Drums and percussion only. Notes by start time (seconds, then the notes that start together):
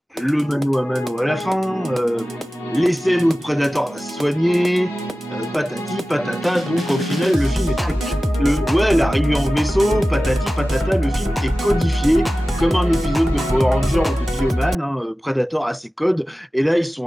0.17 kick, closed hi-hat
0.28 closed hi-hat
0.40 closed hi-hat
0.51 closed hi-hat
0.62 kick, closed hi-hat
0.73 closed hi-hat
0.96 closed hi-hat
1.07 kick, closed hi-hat
1.18 closed hi-hat
1.40 closed hi-hat
1.52 kick, closed hi-hat
1.63 closed hi-hat
1.85 closed hi-hat
1.96 kick, closed hi-hat
2.08 closed hi-hat
2.19 closed hi-hat
2.30 closed hi-hat
2.41 kick, closed hi-hat
2.52 closed hi-hat
2.75 closed hi-hat
2.86 kick, closed hi-hat
2.97 closed hi-hat
3.08 kick
3.19 closed hi-hat
3.31 kick, closed hi-hat
3.42 closed hi-hat
3.64 closed hi-hat
3.75 kick, closed hi-hat
3.87 closed hi-hat
3.98 closed hi-hat
4.09 closed hi-hat
4.20 kick, closed hi-hat
4.31 closed hi-hat
4.54 closed hi-hat
4.65 kick, closed hi-hat
4.76 closed hi-hat
4.99 closed hi-hat
5.10 kick, closed hi-hat
5.21 closed hi-hat
5.43 closed hi-hat
5.55 kick, closed hi-hat
5.66 closed hi-hat
5.77 closed hi-hat
5.88 closed hi-hat
5.99 kick, closed hi-hat
6.10 closed hi-hat
6.33 closed hi-hat
6.44 kick, snare, closed hi-hat
6.55 snare, closed hi-hat
6.66 kick
6.78 snare, closed hi-hat
6.89 kick, snare, closed hi-hat
7.00 snare, closed hi-hat
7.11 snare, closed hi-hat
7.22 snare, closed hi-hat
7.34 kick, closed hi-hat, crash
7.45 closed hi-hat
7.56 open hi-hat
7.67 closed hi-hat
7.78 kick, clap, closed hi-hat
7.90 cross-stick, closed hi-hat
8.01 open hi-hat
8.12 closed hi-hat
8.23 kick, closed hi-hat
8.34 closed hi-hat
8.46 open hi-hat
8.57 closed hi-hat
8.68 kick, clap, closed hi-hat
8.79 closed hi-hat
8.90 cross-stick, open hi-hat
9.02 closed hi-hat
9.13 kick, closed hi-hat
9.24 closed hi-hat
9.35 open hi-hat
9.46 closed hi-hat
9.58 kick, clap, closed hi-hat
9.69 cross-stick, closed hi-hat
9.80 open hi-hat
9.91 closed hi-hat
10.02 kick, closed hi-hat
10.14 cross-stick, closed hi-hat
10.25 kick, open hi-hat
10.36 closed hi-hat
10.47 kick, clap, closed hi-hat
10.58 closed hi-hat
10.69 open hi-hat
10.81 cross-stick, closed hi-hat
10.92 kick, closed hi-hat
11.03 closed hi-hat
11.14 open hi-hat
11.25 closed hi-hat
11.37 kick, clap, closed hi-hat
11.48 cross-stick, closed hi-hat
11.59 open hi-hat
11.70 closed hi-hat
11.81 kick, closed hi-hat
11.93 closed hi-hat
12.04 open hi-hat
12.15 closed hi-hat
12.26 kick, clap, closed hi-hat
12.37 closed hi-hat
12.49 cross-stick, open hi-hat
12.60 closed hi-hat
12.71 kick, closed hi-hat
12.82 closed hi-hat
12.93 open hi-hat
13.04 closed hi-hat
13.16 kick, clap, closed hi-hat
13.27 cross-stick, closed hi-hat
13.38 clap, open hi-hat
13.49 closed hi-hat
13.61 kick, closed hi-hat
13.72 cross-stick, closed hi-hat
13.83 kick, open hi-hat
13.94 closed hi-hat
14.05 kick, clap, closed hi-hat
14.16 closed hi-hat
14.28 open hi-hat
14.39 cross-stick, closed hi-hat
14.50 kick, closed hi-hat, shaker
14.61 closed hi-hat, shaker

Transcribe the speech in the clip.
le mano à mano à la fin, euh, les scènes où le Predator va se soigner, euh, patati, patata. Donc, au final, le film est très le ouais l'arrivée en vaisseau patati patata le film est codifié comme un épisode de Power Ranger ou de Bioman hein, euh, Predator a ses codes et là ils sont